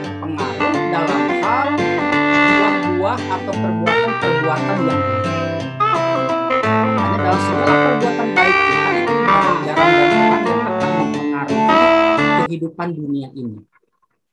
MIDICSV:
0, 0, Header, 1, 3, 480
1, 0, Start_track
1, 0, Key_signature, 1, "major"
1, 0, Tempo, 346620
1, 72, Time_signature, 4, 2, 24, 8
1, 17257, End_track
2, 0, Start_track
2, 0, Title_t, "Tenor saxophone"
2, 0, Program_c, 0, 66
2, 837, Note_on_c, 0, 62, 94
2, 1024, Note_off_c, 0, 62, 0
2, 1032, Note_on_c, 0, 65, 84
2, 1318, Note_on_c, 0, 62, 88
2, 1339, Note_off_c, 0, 65, 0
2, 1497, Note_off_c, 0, 62, 0
2, 1506, Note_on_c, 0, 62, 86
2, 1777, Note_off_c, 0, 62, 0
2, 1785, Note_on_c, 0, 65, 89
2, 1980, Note_on_c, 0, 62, 86
2, 2001, Note_off_c, 0, 65, 0
2, 2264, Note_off_c, 0, 62, 0
2, 2273, Note_on_c, 0, 62, 84
2, 2451, Note_off_c, 0, 62, 0
2, 2460, Note_on_c, 0, 65, 81
2, 2749, Note_on_c, 0, 62, 90
2, 2770, Note_off_c, 0, 65, 0
2, 2929, Note_off_c, 0, 62, 0
2, 2937, Note_on_c, 0, 62, 115
2, 4345, Note_off_c, 0, 62, 0
2, 5357, Note_on_c, 0, 70, 107
2, 5635, Note_off_c, 0, 70, 0
2, 5647, Note_on_c, 0, 67, 85
2, 5835, Note_off_c, 0, 67, 0
2, 5849, Note_on_c, 0, 70, 89
2, 6121, Note_off_c, 0, 70, 0
2, 6142, Note_on_c, 0, 67, 69
2, 6337, Note_on_c, 0, 62, 82
2, 6358, Note_off_c, 0, 67, 0
2, 6615, Note_on_c, 0, 60, 101
2, 6636, Note_off_c, 0, 62, 0
2, 7542, Note_off_c, 0, 60, 0
2, 8032, Note_on_c, 0, 69, 93
2, 8235, Note_on_c, 0, 64, 87
2, 8256, Note_off_c, 0, 69, 0
2, 8529, Note_on_c, 0, 60, 94
2, 8550, Note_off_c, 0, 64, 0
2, 8701, Note_off_c, 0, 60, 0
2, 8709, Note_on_c, 0, 64, 81
2, 8991, Note_off_c, 0, 64, 0
2, 8999, Note_on_c, 0, 60, 98
2, 9170, Note_off_c, 0, 60, 0
2, 9178, Note_on_c, 0, 57, 95
2, 9470, Note_on_c, 0, 60, 87
2, 9491, Note_off_c, 0, 57, 0
2, 9662, Note_on_c, 0, 55, 92
2, 9683, Note_off_c, 0, 60, 0
2, 9933, Note_off_c, 0, 55, 0
2, 9941, Note_on_c, 0, 50, 82
2, 10141, Note_on_c, 0, 55, 87
2, 10162, Note_off_c, 0, 50, 0
2, 10429, Note_on_c, 0, 50, 99
2, 10449, Note_off_c, 0, 55, 0
2, 10603, Note_off_c, 0, 50, 0
2, 10611, Note_on_c, 0, 50, 109
2, 11090, Note_off_c, 0, 50, 0
2, 11588, Note_on_c, 0, 67, 110
2, 12354, Note_on_c, 0, 65, 96
2, 12375, Note_off_c, 0, 67, 0
2, 12547, Note_off_c, 0, 65, 0
2, 12555, Note_on_c, 0, 58, 92
2, 12831, Note_off_c, 0, 58, 0
2, 12844, Note_on_c, 0, 55, 106
2, 13307, Note_off_c, 0, 55, 0
2, 13520, Note_on_c, 0, 65, 125
2, 14258, Note_off_c, 0, 65, 0
2, 14278, Note_on_c, 0, 65, 90
2, 14467, Note_off_c, 0, 65, 0
2, 14478, Note_on_c, 0, 58, 88
2, 14773, Note_on_c, 0, 54, 99
2, 14794, Note_off_c, 0, 58, 0
2, 15230, Note_off_c, 0, 54, 0
2, 16187, Note_on_c, 0, 64, 126
2, 16845, Note_off_c, 0, 64, 0
2, 16865, Note_on_c, 0, 62, 95
2, 17162, Note_on_c, 0, 59, 92
2, 17182, Note_off_c, 0, 62, 0
2, 17257, Note_off_c, 0, 59, 0
2, 17257, End_track
3, 0, Start_track
3, 0, Title_t, "Steel-string acoustic guitar"
3, 0, Program_c, 1, 25
3, 55, Note_on_c, 1, 43, 84
3, 530, Note_on_c, 1, 50, 83
3, 541, Note_on_c, 1, 55, 89
3, 549, Note_on_c, 1, 59, 89
3, 551, Note_on_c, 1, 67, 96
3, 808, Note_off_c, 1, 67, 0
3, 815, Note_off_c, 1, 50, 0
3, 821, Note_off_c, 1, 55, 0
3, 825, Note_off_c, 1, 59, 0
3, 825, Note_on_c, 1, 67, 54
3, 852, Note_on_c, 1, 59, 46
3, 986, Note_off_c, 1, 43, 0
3, 1019, Note_off_c, 1, 67, 0
3, 1020, Note_on_c, 1, 50, 95
3, 1033, Note_off_c, 1, 59, 0
3, 1470, Note_off_c, 1, 50, 0
3, 1487, Note_on_c, 1, 50, 94
3, 1493, Note_on_c, 1, 55, 86
3, 1505, Note_on_c, 1, 59, 94
3, 1511, Note_on_c, 1, 67, 100
3, 1762, Note_off_c, 1, 67, 0
3, 1775, Note_off_c, 1, 50, 0
3, 1778, Note_off_c, 1, 55, 0
3, 1779, Note_on_c, 1, 67, 60
3, 1784, Note_off_c, 1, 59, 0
3, 1801, Note_on_c, 1, 59, 43
3, 1977, Note_off_c, 1, 67, 0
3, 1979, Note_on_c, 1, 43, 96
3, 1988, Note_off_c, 1, 59, 0
3, 2459, Note_on_c, 1, 50, 86
3, 2471, Note_on_c, 1, 55, 93
3, 2475, Note_on_c, 1, 59, 85
3, 2488, Note_on_c, 1, 67, 88
3, 2733, Note_off_c, 1, 67, 0
3, 2741, Note_off_c, 1, 50, 0
3, 2748, Note_off_c, 1, 55, 0
3, 2749, Note_on_c, 1, 67, 55
3, 2750, Note_off_c, 1, 59, 0
3, 2777, Note_on_c, 1, 59, 49
3, 2909, Note_off_c, 1, 43, 0
3, 2941, Note_on_c, 1, 50, 89
3, 2943, Note_off_c, 1, 67, 0
3, 2957, Note_off_c, 1, 59, 0
3, 3411, Note_off_c, 1, 50, 0
3, 3428, Note_on_c, 1, 50, 89
3, 3435, Note_on_c, 1, 55, 97
3, 3442, Note_on_c, 1, 59, 87
3, 3451, Note_on_c, 1, 67, 106
3, 3692, Note_off_c, 1, 67, 0
3, 3706, Note_off_c, 1, 50, 0
3, 3708, Note_on_c, 1, 67, 60
3, 3710, Note_off_c, 1, 55, 0
3, 3713, Note_off_c, 1, 59, 0
3, 3737, Note_on_c, 1, 59, 51
3, 3903, Note_off_c, 1, 67, 0
3, 3916, Note_on_c, 1, 43, 83
3, 3917, Note_off_c, 1, 59, 0
3, 4392, Note_on_c, 1, 50, 84
3, 4398, Note_on_c, 1, 55, 92
3, 4409, Note_on_c, 1, 59, 89
3, 4419, Note_on_c, 1, 67, 106
3, 4664, Note_off_c, 1, 67, 0
3, 4669, Note_off_c, 1, 50, 0
3, 4672, Note_off_c, 1, 55, 0
3, 4678, Note_off_c, 1, 59, 0
3, 4680, Note_on_c, 1, 67, 55
3, 4705, Note_on_c, 1, 59, 42
3, 4839, Note_off_c, 1, 43, 0
3, 4870, Note_off_c, 1, 67, 0
3, 4882, Note_off_c, 1, 59, 0
3, 4886, Note_on_c, 1, 45, 94
3, 5344, Note_off_c, 1, 45, 0
3, 5354, Note_on_c, 1, 47, 84
3, 5818, Note_off_c, 1, 47, 0
3, 5836, Note_on_c, 1, 48, 91
3, 6315, Note_on_c, 1, 52, 91
3, 6322, Note_on_c, 1, 55, 87
3, 6337, Note_on_c, 1, 60, 100
3, 6342, Note_on_c, 1, 64, 80
3, 6581, Note_off_c, 1, 64, 0
3, 6591, Note_off_c, 1, 52, 0
3, 6595, Note_off_c, 1, 55, 0
3, 6597, Note_on_c, 1, 64, 53
3, 6602, Note_off_c, 1, 60, 0
3, 6627, Note_on_c, 1, 60, 49
3, 6759, Note_off_c, 1, 48, 0
3, 6788, Note_on_c, 1, 43, 90
3, 6789, Note_off_c, 1, 64, 0
3, 6804, Note_off_c, 1, 60, 0
3, 7253, Note_on_c, 1, 52, 85
3, 7265, Note_on_c, 1, 55, 89
3, 7279, Note_on_c, 1, 60, 97
3, 7288, Note_on_c, 1, 64, 102
3, 7716, Note_off_c, 1, 43, 0
3, 7727, Note_off_c, 1, 52, 0
3, 7733, Note_off_c, 1, 55, 0
3, 7740, Note_off_c, 1, 60, 0
3, 7745, Note_off_c, 1, 64, 0
3, 7754, Note_on_c, 1, 48, 86
3, 8229, Note_on_c, 1, 52, 85
3, 8239, Note_on_c, 1, 55, 94
3, 8248, Note_on_c, 1, 60, 97
3, 8258, Note_on_c, 1, 64, 94
3, 8505, Note_off_c, 1, 64, 0
3, 8508, Note_off_c, 1, 52, 0
3, 8513, Note_off_c, 1, 55, 0
3, 8518, Note_off_c, 1, 60, 0
3, 8521, Note_on_c, 1, 64, 56
3, 8545, Note_on_c, 1, 60, 48
3, 8678, Note_off_c, 1, 48, 0
3, 8707, Note_on_c, 1, 47, 81
3, 8711, Note_off_c, 1, 64, 0
3, 8722, Note_off_c, 1, 60, 0
3, 9174, Note_off_c, 1, 47, 0
3, 9184, Note_on_c, 1, 45, 94
3, 9652, Note_off_c, 1, 45, 0
3, 9667, Note_on_c, 1, 43, 95
3, 10132, Note_on_c, 1, 50, 84
3, 10145, Note_on_c, 1, 55, 99
3, 10146, Note_on_c, 1, 59, 93
3, 10161, Note_on_c, 1, 67, 90
3, 10405, Note_off_c, 1, 67, 0
3, 10419, Note_off_c, 1, 50, 0
3, 10421, Note_on_c, 1, 67, 56
3, 10425, Note_off_c, 1, 55, 0
3, 10425, Note_off_c, 1, 59, 0
3, 10454, Note_on_c, 1, 59, 52
3, 10593, Note_off_c, 1, 43, 0
3, 10618, Note_on_c, 1, 50, 93
3, 10620, Note_off_c, 1, 67, 0
3, 10636, Note_off_c, 1, 59, 0
3, 11068, Note_off_c, 1, 50, 0
3, 11085, Note_on_c, 1, 50, 98
3, 11104, Note_on_c, 1, 55, 96
3, 11110, Note_on_c, 1, 59, 90
3, 11111, Note_on_c, 1, 67, 102
3, 11561, Note_off_c, 1, 50, 0
3, 11571, Note_off_c, 1, 55, 0
3, 11574, Note_off_c, 1, 59, 0
3, 11574, Note_off_c, 1, 67, 0
3, 11579, Note_on_c, 1, 43, 88
3, 12057, Note_on_c, 1, 50, 94
3, 12067, Note_on_c, 1, 55, 91
3, 12072, Note_on_c, 1, 59, 97
3, 12085, Note_on_c, 1, 67, 94
3, 12339, Note_off_c, 1, 67, 0
3, 12340, Note_off_c, 1, 50, 0
3, 12345, Note_off_c, 1, 55, 0
3, 12347, Note_off_c, 1, 59, 0
3, 12355, Note_on_c, 1, 67, 53
3, 12382, Note_on_c, 1, 59, 51
3, 12508, Note_off_c, 1, 43, 0
3, 12545, Note_off_c, 1, 67, 0
3, 12559, Note_off_c, 1, 59, 0
3, 12566, Note_on_c, 1, 50, 82
3, 13020, Note_off_c, 1, 50, 0
3, 13037, Note_on_c, 1, 50, 90
3, 13046, Note_on_c, 1, 55, 104
3, 13058, Note_on_c, 1, 59, 90
3, 13066, Note_on_c, 1, 67, 106
3, 13309, Note_off_c, 1, 50, 0
3, 13313, Note_off_c, 1, 55, 0
3, 13315, Note_off_c, 1, 67, 0
3, 13319, Note_off_c, 1, 59, 0
3, 13331, Note_on_c, 1, 67, 59
3, 13356, Note_on_c, 1, 59, 51
3, 13512, Note_off_c, 1, 67, 0
3, 13525, Note_off_c, 1, 59, 0
3, 13526, Note_on_c, 1, 50, 96
3, 13973, Note_off_c, 1, 50, 0
3, 13990, Note_on_c, 1, 50, 93
3, 13997, Note_on_c, 1, 57, 91
3, 14007, Note_on_c, 1, 62, 91
3, 14011, Note_on_c, 1, 66, 109
3, 14262, Note_off_c, 1, 66, 0
3, 14265, Note_off_c, 1, 50, 0
3, 14268, Note_off_c, 1, 57, 0
3, 14273, Note_off_c, 1, 62, 0
3, 14279, Note_on_c, 1, 66, 61
3, 14308, Note_on_c, 1, 62, 42
3, 14466, Note_off_c, 1, 66, 0
3, 14480, Note_off_c, 1, 62, 0
3, 14492, Note_on_c, 1, 45, 87
3, 14958, Note_on_c, 1, 50, 85
3, 14966, Note_on_c, 1, 57, 92
3, 14974, Note_on_c, 1, 62, 89
3, 14979, Note_on_c, 1, 66, 102
3, 15211, Note_off_c, 1, 66, 0
3, 15228, Note_off_c, 1, 50, 0
3, 15228, Note_on_c, 1, 66, 56
3, 15232, Note_off_c, 1, 57, 0
3, 15236, Note_off_c, 1, 62, 0
3, 15256, Note_on_c, 1, 62, 50
3, 15402, Note_off_c, 1, 45, 0
3, 15419, Note_off_c, 1, 66, 0
3, 15422, Note_on_c, 1, 50, 94
3, 15433, Note_off_c, 1, 62, 0
3, 15884, Note_off_c, 1, 50, 0
3, 15900, Note_on_c, 1, 50, 84
3, 15910, Note_on_c, 1, 57, 82
3, 15920, Note_on_c, 1, 62, 100
3, 15924, Note_on_c, 1, 66, 92
3, 16160, Note_off_c, 1, 66, 0
3, 16177, Note_on_c, 1, 66, 59
3, 16179, Note_off_c, 1, 50, 0
3, 16183, Note_off_c, 1, 57, 0
3, 16189, Note_off_c, 1, 62, 0
3, 16206, Note_on_c, 1, 62, 55
3, 16373, Note_off_c, 1, 66, 0
3, 16374, Note_on_c, 1, 45, 83
3, 16387, Note_off_c, 1, 62, 0
3, 16853, Note_on_c, 1, 50, 90
3, 16863, Note_on_c, 1, 57, 89
3, 16874, Note_on_c, 1, 62, 82
3, 16882, Note_on_c, 1, 66, 111
3, 17257, Note_off_c, 1, 45, 0
3, 17257, Note_off_c, 1, 50, 0
3, 17257, Note_off_c, 1, 57, 0
3, 17257, Note_off_c, 1, 62, 0
3, 17257, Note_off_c, 1, 66, 0
3, 17257, End_track
0, 0, End_of_file